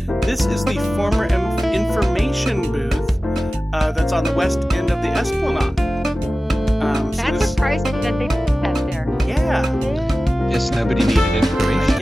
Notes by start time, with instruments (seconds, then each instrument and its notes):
Already playing: fingered electric bass F1
0.08 grand piano A#3 E4 G4 C5
0.22 fingered electric bass F#1, kick, cross-stick, closed hi-hat
0.38 fingered electric bass G1, grand piano G2 A3 E4 F4 B4, kick, closed hi-hat
0.66 tenor saxophone C4, cross-stick, closed hi-hat
0.75 grand piano A3 E4 F4 B4, tenor saxophone D4
0.84 fingered electric bass F1, closed hi-hat
1.11 fingered electric bass C2, grand piano A3 E4 F4 B4, tenor saxophone E4, kick, cross-stick, closed hi-hat
1.29 fingered electric bass B1, tenor saxophone F4, kick, closed hi-hat
1.42 grand piano A3 E4 F4 A4
1.57 cross-stick, closed hi-hat
1.63 tenor saxophone E4
1.73 fingered electric bass A#1, closed hi-hat
1.87 grand piano A3 E4 F4 B4
2.01 fingered electric bass B1, tenor saxophone F4, kick, cross-stick, closed hi-hat
2.17 fingered electric bass C2, grand piano C3 A#3 F4 G4 C5, tenor saxophone D4, kick, closed hi-hat
2.45 tenor saxophone A#3, cross-stick, closed hi-hat
2.55 grand piano A#3 F4 G4 A4
2.63 fingered electric bass A1, closed hi-hat
2.91 fingered electric bass G1, grand piano A#3 F4 G4 A4, kick, cross-stick, closed hi-hat
3.08 fingered electric bass F1, kick, closed hi-hat
3.23 grand piano A3 D#4 F4 C5
3.36 cross-stick, closed hi-hat
3.52 fingered electric bass G#1, grand piano A5, closed hi-hat
3.80 fingered electric bass A1, grand piano F5, kick, cross-stick, closed hi-hat
3.97 fingered electric bass A#1, grand piano A#2 A#3 C#4 F4 C5, kick, closed hi-hat
4.25 tenor saxophone C#4, cross-stick, closed hi-hat
4.35 grand piano A#3 C#4 F4 G4
4.41 fingered electric bass C#2, closed hi-hat
4.70 fingered electric bass A1, grand piano A#3 C#4 F4 C#5, tenor saxophone E4, kick, cross-stick, closed hi-hat
4.87 fingered electric bass A#1, tenor saxophone F4, kick, closed hi-hat
5.02 grand piano A#3 C#4 F4 A4
5.15 tenor saxophone A4, cross-stick, closed hi-hat
5.24 tenor saxophone G4
5.32 fingered electric bass D#1, closed hi-hat
5.47 grand piano A#3 C#4 F4 G4
5.60 fingered electric bass E1, tenor saxophone G4, kick, cross-stick, closed hi-hat
5.77 fingered electric bass F1, grand piano A3 D4 F4 C5, tenor saxophone F4, kick, closed hi-hat
6.04 tenor saxophone D4, cross-stick, closed hi-hat
6.14 grand piano A3 D4 F4 C5
6.22 fingered electric bass D2, tenor saxophone A3, closed hi-hat
6.50 fingered electric bass G1, grand piano A3 D4 F4 C5, kick, cross-stick, closed hi-hat
6.67 fingered electric bass A1, kick, closed hi-hat
6.81 grand piano A3 D4 F4 G4
6.94 cross-stick, closed hi-hat
7.12 fingered electric bass F1, closed hi-hat
7.26 grand piano A3 D4 F4 C5
7.41 fingered electric bass F#1, kick, cross-stick, closed hi-hat
7.57 fingered electric bass G1, grand piano G2 A#3 F4 A4 C5, kick, closed hi-hat
7.85 tenor saxophone C4, cross-stick, closed hi-hat
7.93 grand piano A#3 F4 A4 C5, tenor saxophone D4
8.01 fingered electric bass A1, closed hi-hat
8.28 fingered electric bass A#1, grand piano A#3 F4 A4 D5, tenor saxophone E4, kick, cross-stick, closed hi-hat
8.46 fingered electric bass C2, grand piano C3, tenor saxophone D4, kick, closed hi-hat
8.61 grand piano A#3 D4 F4 C5
8.75 cross-stick, closed hi-hat
8.92 fingered electric bass A#1, closed hi-hat
9.05 grand piano A#3 D4 F4 G4
9.11 tenor saxophone B3
9.19 fingered electric bass B1, kick, cross-stick, closed hi-hat
9.24 tenor saxophone C4
9.36 fingered electric bass C2, grand piano C3 A3 C4 F4 C5, kick, closed hi-hat
9.63 cross-stick, closed hi-hat
9.72 grand piano A3 C4 F4 G4
9.81 fingered electric bass A1, tenor saxophone E4, closed hi-hat
10.09 fingered electric bass D2, grand piano A3 C4 F4 C5, kick, cross-stick, closed hi-hat
10.26 fingered electric bass C2, grand piano C3, tenor saxophone F4, kick, closed hi-hat
10.39 grand piano G3 C4 F4 A#4
10.53 cross-stick, closed hi-hat
10.70 fingered electric bass A#1, snare
10.83 grand piano G3 C4 F4 A#4
10.99 snare
11.08 snare
11.14 fingered electric bass F1, grand piano C4 D4 F4 A4 D5, horn section C4 D4 A4, kick, crash, tambourine
11.42 snare, ride, tambourine
11.50 grand piano C4 D4 F4 A4 C5, horn section A4 C5
11.59 fingered electric bass G1, clap, ride, tambourine
11.87 grand piano C4 D4 F4 A4 E5, horn section D5, kick, snare, ride, tambourine